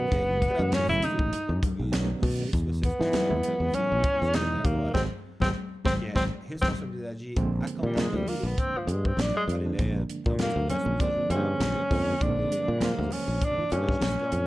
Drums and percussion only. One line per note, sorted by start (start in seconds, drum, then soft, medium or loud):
0.12 kick medium
0.12 closed hi-hat medium
0.42 kick medium
0.42 closed hi-hat medium
0.72 snare loud
0.72 closed hi-hat medium
0.72 high conga medium
1.02 closed hi-hat medium
1.02 muted conga soft
1.02 low conga medium
1.19 kick medium
1.33 closed hi-hat medium
1.33 muted conga soft
1.63 kick medium
1.63 closed hi-hat medium
1.63 muted conga soft
1.63 high conga medium
1.92 snare loud
1.92 closed hi-hat loud
1.92 high conga medium
2.23 kick medium
2.23 open hi-hat medium
2.53 kick medium
2.53 closed hi-hat medium
2.53 muted conga soft
2.83 kick medium
2.83 closed hi-hat medium
3.01 snare soft
3.13 snare loud
3.13 closed hi-hat medium
3.13 high conga loud
3.43 closed hi-hat medium
3.43 muted conga soft
3.73 closed hi-hat medium
3.73 muted conga soft
3.73 high conga medium
4.04 kick loud
4.04 closed hi-hat medium
4.34 snare loud
4.34 closed hi-hat medium
4.65 kick medium
4.65 closed hi-hat medium
4.94 kick medium
4.94 snare medium
4.94 high conga medium
5.40 kick medium
5.40 snare medium
5.40 high conga medium
5.85 kick medium
5.85 snare medium
5.85 high conga medium
6.15 kick medium
6.15 snare medium
6.15 high conga medium
6.62 kick medium
6.62 snare medium
6.62 high conga loud
7.36 kick medium
7.36 closed hi-hat medium
7.36 muted conga soft
7.67 closed hi-hat medium
7.67 muted conga soft
7.96 snare loud
7.96 closed hi-hat medium
7.96 high conga medium
8.27 open hi-hat medium
8.27 high conga medium
8.58 kick medium
8.58 closed hi-hat medium
8.88 closed hi-hat medium
9.05 kick medium
9.18 snare loud
9.18 closed hi-hat medium
9.18 high conga medium
9.48 closed hi-hat medium
9.48 muted conga soft
9.79 kick medium
9.79 closed hi-hat medium
10.09 closed hi-hat medium
10.09 muted conga soft
10.26 kick medium
10.39 snare medium
10.39 closed hi-hat medium
10.39 high conga loud
10.70 closed hi-hat medium
10.70 high conga medium
10.70 low conga medium
11.00 kick medium
11.00 closed hi-hat medium
11.30 closed hi-hat medium
11.60 snare loud
11.60 closed hi-hat medium
11.60 high conga medium
11.60 low conga medium
11.91 kick medium
11.91 open hi-hat medium
12.21 kick medium
12.21 closed hi-hat medium
12.51 closed hi-hat medium
12.51 muted conga soft
12.81 snare medium
12.81 closed hi-hat medium
12.81 high conga medium
13.11 open hi-hat medium
13.11 high conga medium
13.41 kick medium
13.41 closed hi-hat medium
13.41 muted conga soft
13.72 closed hi-hat medium
13.89 kick medium
14.01 snare loud
14.01 closed hi-hat medium
14.01 high conga medium
14.31 closed hi-hat medium
14.31 muted conga soft